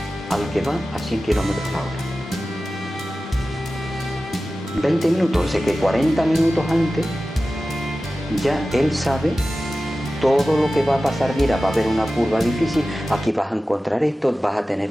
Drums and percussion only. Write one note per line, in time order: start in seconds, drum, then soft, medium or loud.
0.31 snare loud
0.31 ride loud
0.64 ride loud
0.98 ride medium
1.32 kick loud
1.32 crash loud
1.65 ride medium
1.99 ride loud
2.32 snare loud
2.32 ride loud
2.65 ride medium
2.99 ride medium
3.32 kick loud
3.32 ride loud
3.66 ride medium
4.00 ride medium
4.33 snare loud
4.33 ride loud
4.67 ride medium
5.01 ride medium
5.34 kick loud
5.34 crash loud
5.68 ride loud
6.02 ride loud
6.35 snare loud
6.35 ride loud
6.69 ride medium
7.03 ride medium
7.36 kick loud
7.36 ride loud
7.70 ride medium
8.04 ride medium
8.38 snare loud
8.38 ride loud
8.71 ride medium
9.04 ride medium
9.38 kick loud
9.38 crash loud
9.72 ride medium
10.05 ride medium
10.39 snare loud
10.39 ride loud
10.73 ride medium
11.06 ride medium
11.39 kick loud
11.39 ride loud
11.74 ride loud
12.07 ride medium
12.40 snare loud
12.40 ride loud
12.74 ride medium
13.07 ride medium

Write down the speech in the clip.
al que va a 100 kilómetros la hora. 20 minutos, o sea que 40 minutos antes ya él sabe todo lo que va a pasar. Mira, va a haber una curva difícil, aquí vas a encontrar esto, vas a tener